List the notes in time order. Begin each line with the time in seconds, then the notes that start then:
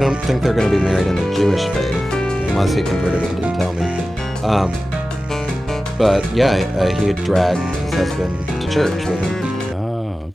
Already playing: A#1
0.04 D3 D4 D5, high conga
0.22 C2, high bongo, low bongo, high conga, high timbale, low timbale, short guiro, claves, maracas
0.42 E3 E4 E5, high bongo, high conga, short guiro, maracas
0.60 B2 G4, high bongo, high conga, high timbale, long guiro, claves, maracas
0.79 E3 E4 E5, high bongo, high conga
0.98 C3 A4, high bongo, high conga, high timbale, low timbale, short guiro, maracas
1.17 G2 D3 G3 G4 B4, high bongo, high conga, low conga, high timbale, short guiro, claves, maracas
1.36 high bongo, high conga, low conga, long guiro, maracas
1.55 E3 E4 E5, high conga
1.73 B1 E3 G3 G4 B4 C5, high bongo, low bongo, high conga, high timbale, low timbale, short guiro, maracas
1.92 C3 A4, high bongo, high conga, high timbale, short guiro, claves, maracas
2.11 B2 D3 D4 G4 D5, high bongo, high conga, long guiro, maracas
2.29 high bongo, high conga, maracas
2.48 A2 F3 F4 A4, high bongo, high conga, high timbale, low timbale, short guiro, claves, maracas
2.67 C2 C#3 A#4, high bongo, high conga, high timbale, short guiro, maracas
2.86 E3 E4 E5, high bongo, low timbale, long guiro, maracas
3.04 E3 E4 E5, low timbale, maracas
3.23 F2, high bongo, low bongo, low timbale, short guiro, claves, maracas
3.30 low conga
3.42 F3 F4 F5, high bongo, low conga, low timbale, short guiro, maracas
3.55 low conga
3.61 high bongo, high conga, high timbale, long guiro, claves, maracas
3.80 C3 F3 F4 F5, high bongo, high conga
3.98 A#2, high bongo, high conga, high timbale, low timbale, short guiro, maracas
4.17 C2 C3 G#3 G#4 C5, high bongo, high conga, high timbale, short guiro, claves, maracas
4.36 high bongo, high conga, long guiro, maracas
4.55 F3 F4 F5, high conga
4.73 C2, high bongo, low bongo, high conga, high timbale, low timbale, short guiro, maracas
4.92 D#3 D#4 D#5, high bongo, high conga, high timbale, short guiro, claves, maracas
5.11 D#3 D#4 D#5, high bongo, high conga, long guiro, maracas
5.30 D3, high bongo, high conga
5.48 C3 G3 G4 A#4, high bongo, high conga, high timbale, low timbale, short guiro, claves, maracas
5.67 B1 D3 D#3 D#4 D#5, high bongo, high conga, short guiro, maracas
5.86 high bongo, high conga, high timbale, long guiro, maracas
6.04 B1 F#3 F#4 A4, high conga, maracas
6.23 A#1, high bongo, low bongo, high conga, high timbale, low timbale, short guiro, claves, maracas
6.42 D3 D4 D5, high bongo, high conga, short guiro, maracas
6.61 high bongo, high conga, high timbale, long guiro, claves, maracas
6.80 D3 D4 D5, high bongo, high conga
6.98 high bongo, high conga, high timbale, low timbale, short guiro, maracas
7.17 F2 F3 F4 A4, high bongo, high conga, high timbale, short guiro, claves, maracas
7.36 A#2, high bongo, high conga, long guiro, maracas
7.54 C3 D3 D4 D5, high conga, maracas
7.73 C#2 D3, high bongo, low bongo, high conga, high timbale, low timbale, short guiro, maracas
7.92 C#3 E3 C#4 C#5, high bongo, high conga, high timbale, short guiro, claves, maracas
8.11 C#3 D#3 C#4 C#5, high bongo, high conga, long guiro, maracas
8.29 G#2, high bongo, high conga
8.48 B2 E3 E4 G#4, high bongo, high conga, high timbale, low timbale, short guiro, claves, maracas
8.66 F#2 C#3 D#3 C#4 C#5, high bongo, high conga, short guiro, maracas
8.85 E3, high conga, high timbale, long guiro, maracas
8.92 low bongo
8.99 D#3
9.04 F#2 E3 E4 F#4, low bongo, high conga, maracas
9.10 E3
9.17 low bongo
9.23 G#2 F#3, high conga, high timbale, low timbale, short guiro, claves, maracas
9.29 low bongo
9.42 C3 C4 C5, low bongo, high conga, short guiro, maracas
9.54 low bongo
9.60 high bongo, high conga, high timbale, long guiro, claves, maracas